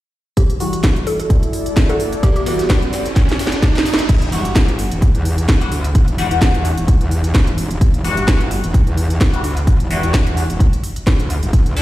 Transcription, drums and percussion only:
0.37 kick, closed hi-hat
0.50 closed hi-hat
0.60 open hi-hat
0.73 closed hi-hat
0.84 kick, snare, closed hi-hat
0.96 closed hi-hat
1.07 open hi-hat
1.19 closed hi-hat
1.30 kick, closed hi-hat
1.43 closed hi-hat
1.53 open hi-hat
1.66 closed hi-hat
1.77 kick, snare, closed hi-hat
1.89 closed hi-hat
2.00 open hi-hat
2.13 closed hi-hat
2.23 kick, closed hi-hat, ride
2.36 closed hi-hat
2.46 open hi-hat, ride
2.59 snare, closed hi-hat
2.69 kick, snare, closed hi-hat, ride
2.82 closed hi-hat
2.93 open hi-hat, ride
3.06 closed hi-hat
3.16 kick, snare, closed hi-hat, ride
3.29 snare, closed hi-hat
3.39 snare, open hi-hat, ride
3.47 snare
3.52 snare, closed hi-hat, ride
3.62 kick, snare, closed hi-hat, ride
3.75 snare, closed hi-hat, ride
3.78 snare
3.85 snare, open hi-hat, ride
3.94 snare
3.98 snare, closed hi-hat, ride
4.09 kick, closed hi-hat, crash
4.22 closed hi-hat
4.32 open hi-hat
4.45 closed hi-hat
4.56 kick, snare, closed hi-hat
4.68 closed hi-hat
4.79 open hi-hat
4.91 closed hi-hat
5.02 kick, closed hi-hat
5.15 closed hi-hat
5.25 open hi-hat
5.38 closed hi-hat
5.49 kick, snare, closed hi-hat
5.61 closed hi-hat
5.72 open hi-hat
5.84 closed hi-hat
5.95 kick, closed hi-hat
6.08 closed hi-hat
6.18 open hi-hat
6.31 closed hi-hat
6.42 kick, snare, closed hi-hat
6.54 closed hi-hat
6.65 open hi-hat
6.77 closed hi-hat
6.88 kick, closed hi-hat
7.01 closed hi-hat
7.11 open hi-hat
7.24 closed hi-hat
7.34 kick, snare, closed hi-hat
7.47 closed hi-hat
7.58 open hi-hat
7.71 closed hi-hat
7.81 kick, closed hi-hat
7.94 closed hi-hat
8.04 open hi-hat
8.17 closed hi-hat
8.28 kick, snare, closed hi-hat
8.40 closed hi-hat
8.51 open hi-hat
8.64 closed hi-hat
8.74 kick, closed hi-hat
8.87 closed hi-hat
8.97 open hi-hat
9.10 closed hi-hat
9.21 kick, snare, closed hi-hat
9.34 closed hi-hat
9.44 open hi-hat
9.57 closed hi-hat
9.67 kick, closed hi-hat
9.80 closed hi-hat
9.91 open hi-hat
10.03 closed hi-hat
10.14 kick, snare, closed hi-hat
10.27 closed hi-hat
10.37 open hi-hat
10.50 closed hi-hat
10.60 kick, closed hi-hat
10.73 closed hi-hat
10.84 open hi-hat
10.96 closed hi-hat
11.07 kick, snare, closed hi-hat
11.19 closed hi-hat
11.30 open hi-hat
11.43 closed hi-hat
11.53 kick, closed hi-hat
11.66 closed hi-hat
11.77 open hi-hat

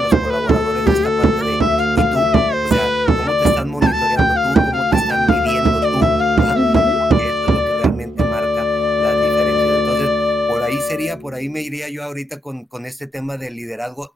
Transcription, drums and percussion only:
0.12 frame drum
0.49 frame drum
0.87 frame drum
1.23 frame drum
1.60 frame drum
1.97 frame drum
2.34 frame drum
2.71 frame drum
2.90 frame drum
3.08 frame drum
3.45 frame drum
3.82 frame drum
4.01 frame drum
4.19 frame drum
4.56 frame drum
4.92 frame drum
5.28 frame drum
5.65 frame drum
6.02 frame drum
6.20 frame drum
6.37 frame drum
6.74 frame drum
7.11 frame drum
7.48 frame drum
7.66 frame drum
7.84 frame drum
8.02 frame drum
8.19 frame drum

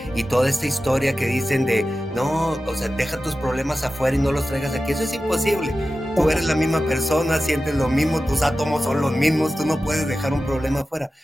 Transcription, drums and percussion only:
0.05 taiko
0.83 taiko
4.15 taiko
5.69 taiko
6.21 taiko
7.75 taiko
8.27 taiko
9.82 taiko
10.35 taiko

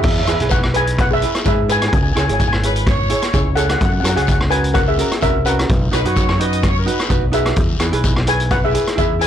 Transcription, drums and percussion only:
0.03 kick, crash, long guiro
0.26 cross-stick, closed hi-hat, short guiro
0.40 closed hi-hat
0.49 kick, closed hi-hat, short guiro
0.63 cross-stick
0.74 closed hi-hat
0.87 closed hi-hat
0.97 kick, cross-stick, closed hi-hat, long guiro
1.22 closed hi-hat
1.35 cross-stick, closed hi-hat
1.44 kick, closed hi-hat, short guiro
1.69 closed hi-hat, short guiro
1.82 cross-stick, closed hi-hat
1.93 kick, closed hi-hat, long guiro
2.16 cross-stick, closed hi-hat, short guiro
2.29 closed hi-hat
2.40 kick, closed hi-hat, short guiro
2.53 cross-stick
2.63 closed hi-hat
2.76 closed hi-hat
2.87 kick, cross-stick, closed hi-hat, long guiro
3.10 closed hi-hat
3.22 cross-stick, closed hi-hat
3.33 kick, closed hi-hat, short guiro
3.57 closed hi-hat, short guiro
3.69 cross-stick, closed hi-hat
3.81 kick, closed hi-hat, long guiro
4.04 cross-stick, closed hi-hat, short guiro
4.17 closed hi-hat
4.27 kick, closed hi-hat, short guiro
4.41 cross-stick
4.51 closed hi-hat
4.64 closed hi-hat
4.74 kick, cross-stick, closed hi-hat, long guiro
4.99 closed hi-hat
5.12 cross-stick, closed hi-hat
5.21 kick, closed hi-hat, short guiro
5.45 closed hi-hat, short guiro
5.59 cross-stick, closed hi-hat
5.70 kick, closed hi-hat, long guiro
5.93 cross-stick, closed hi-hat, short guiro
6.05 closed hi-hat
6.16 kick, closed hi-hat, short guiro
6.29 cross-stick
6.41 closed hi-hat
6.53 closed hi-hat
6.62 kick, cross-stick, closed hi-hat, long guiro
6.87 closed hi-hat
7.00 cross-stick, closed hi-hat
7.10 kick, closed hi-hat, short guiro
7.33 closed hi-hat, short guiro
7.46 cross-stick, closed hi-hat
7.56 kick, closed hi-hat, long guiro
7.80 cross-stick, closed hi-hat, short guiro
7.93 closed hi-hat
8.04 kick, closed hi-hat, short guiro
8.16 cross-stick
8.27 closed hi-hat
8.40 closed hi-hat
8.51 kick, cross-stick, closed hi-hat, long guiro
8.75 closed hi-hat
8.87 cross-stick, closed hi-hat
8.98 kick, closed hi-hat, short guiro
9.21 closed hi-hat, short guiro

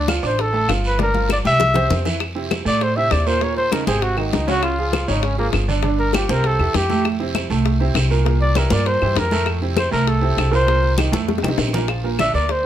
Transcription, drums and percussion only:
0.08 high bongo, high conga, short guiro, claves
0.23 short guiro
0.38 high bongo, high conga, long guiro
0.54 high conga
0.69 high bongo, low bongo, high conga, short guiro, claves
0.84 high conga, short guiro
0.99 high bongo, high conga, long guiro
1.14 high bongo, high conga
1.29 high bongo, high conga, short guiro, claves
1.45 high conga, short guiro
1.60 high bongo, low conga, long guiro
1.74 high bongo, low conga, claves
1.90 low bongo, low conga, short guiro
2.05 low bongo, low conga, short guiro
2.20 high bongo, high conga, long guiro, claves
2.36 high conga
2.51 high bongo, high conga, short guiro, claves
2.66 short guiro
2.81 high bongo, high conga, long guiro
2.97 high conga
3.11 high bongo, low bongo, high conga, short guiro, claves
3.27 high conga, short guiro
3.41 high bongo, high conga, long guiro
3.56 high bongo, high conga
3.72 high bongo, high conga, short guiro, claves
3.87 high conga, short guiro
4.02 high bongo, high conga, long guiro
4.17 high bongo, high conga, claves
4.32 high bongo, low bongo, high conga, short guiro
4.48 high bongo, high conga, short guiro
4.63 high bongo, high conga, long guiro, claves
4.79 high conga
4.93 high bongo, high conga, short guiro, claves
5.08 short guiro
5.23 high bongo, high conga, long guiro
5.38 high conga
5.53 high bongo, low bongo, high conga, short guiro, claves
5.69 high conga, short guiro
5.83 high bongo, high conga, long guiro
5.99 high bongo, high conga
6.13 high bongo, high conga, short guiro, claves
6.29 high conga, short guiro
6.44 high bongo, high conga, long guiro
6.59 high bongo, high conga, claves
6.74 high bongo, low bongo, high conga, short guiro
6.90 high bongo, high conga, short guiro
7.05 high bongo, high conga, long guiro, claves
7.20 high conga
7.35 high bongo, high conga, short guiro, claves
7.50 short guiro
7.65 high bongo, high conga, long guiro
7.81 high conga
7.95 high bongo, low bongo, high conga, short guiro, claves
8.10 high conga, short guiro
8.25 high bongo, high conga, long guiro
8.41 high bongo, high conga
8.55 high bongo, high conga, short guiro, claves
8.70 high conga, short guiro
8.86 high bongo, high conga, long guiro
9.01 high bongo, high conga, claves
9.16 high bongo, low bongo, high conga, short guiro
9.31 high bongo, high conga, short guiro
9.46 high bongo, high conga, long guiro, claves
9.62 high conga
9.77 high bongo, high conga, short guiro, claves
9.93 short guiro
10.07 high bongo, high conga
10.22 high conga
10.38 high bongo, low bongo, high conga, short guiro, claves
10.53 high conga, short guiro
10.68 high bongo, high conga, long guiro
10.83 high bongo, high conga
10.98 high bongo, high conga, short guiro, claves
11.13 high conga, short guiro
11.29 high bongo, high conga, long guiro
11.38 high bongo
11.44 high conga, claves
11.48 low bongo
11.58 low bongo, short guiro
11.69 low bongo
11.74 low conga, short guiro
11.78 low bongo
11.88 high bongo, high conga, long guiro, claves
12.05 high conga
12.19 high bongo, high conga, short guiro, claves
12.35 high conga, short guiro
12.49 high bongo, high conga, long guiro

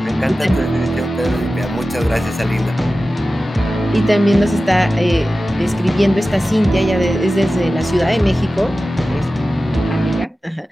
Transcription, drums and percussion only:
0.09 closed hi-hat
0.29 closed hi-hat
0.48 kick, closed hi-hat
0.86 closed hi-hat
1.25 kick, snare, closed hi-hat
1.63 closed hi-hat
1.82 closed hi-hat
2.01 kick, closed hi-hat
2.40 closed hi-hat
2.59 closed hi-hat
2.78 snare, closed hi-hat
3.17 closed hi-hat
3.55 kick, closed hi-hat
3.95 closed hi-hat
4.33 kick, snare, closed hi-hat
4.71 closed hi-hat
4.91 closed hi-hat
5.10 kick, closed hi-hat
5.48 closed hi-hat
5.68 closed hi-hat
5.87 snare, closed hi-hat
6.25 closed hi-hat
6.45 closed hi-hat
6.64 kick, closed hi-hat
7.04 closed hi-hat
7.42 snare, closed hi-hat
7.81 closed hi-hat
8.00 closed hi-hat
8.19 kick, closed hi-hat
8.58 closed hi-hat
8.78 closed hi-hat
8.97 snare, closed hi-hat
9.36 closed hi-hat
9.74 kick, closed hi-hat
10.12 closed hi-hat

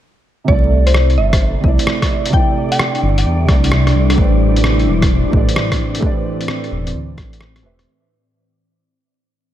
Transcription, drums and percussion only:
0.48 kick
0.87 closed hi-hat
0.94 cross-stick
1.10 closed hi-hat
1.33 kick, cross-stick, closed hi-hat
1.64 kick
1.79 closed hi-hat
1.87 cross-stick
2.02 kick, cross-stick, closed hi-hat
2.26 closed hi-hat
2.33 kick
2.72 closed hi-hat
2.79 cross-stick
2.95 closed hi-hat
3.18 closed hi-hat
3.49 kick, cross-stick, closed hi-hat
3.64 closed hi-hat
3.72 cross-stick
3.87 cross-stick, closed hi-hat
4.10 cross-stick, closed hi-hat
4.18 kick
4.56 closed hi-hat
4.64 cross-stick
4.79 closed hi-hat
5.02 kick, cross-stick, closed hi-hat
5.33 kick
5.49 closed hi-hat
5.56 cross-stick
5.72 kick, cross-stick, closed hi-hat
5.95 closed hi-hat
6.02 kick
6.41 closed hi-hat
6.48 cross-stick
6.64 closed hi-hat
6.87 closed hi-hat
7.18 kick, cross-stick, closed hi-hat
7.33 closed hi-hat
7.41 cross-stick
7.56 cross-stick, closed hi-hat
7.79 cross-stick, closed hi-hat

